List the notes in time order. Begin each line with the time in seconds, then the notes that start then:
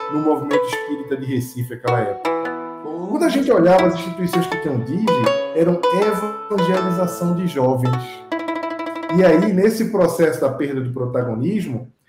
Already playing: C#3 A4
0.51 B4 C#5
0.73 A4
1.88 F#4
2.25 E3 E4
2.45 B3
3.78 E4
4.33 F#4
4.52 A4
5.07 B4
5.24 C#3 C#5
5.83 B4
6.02 A4
6.58 B4
6.74 A2 A4
7.85 A4
7.93 F#4
8.32 E4
8.39 E4
8.48 E4
8.55 E4
8.63 E4
8.70 E4
8.79 E4
8.86 E4
8.95 E4
9.03 E4
9.09 E4
9.18 E4
9.26 E4
9.32 E4
9.42 E4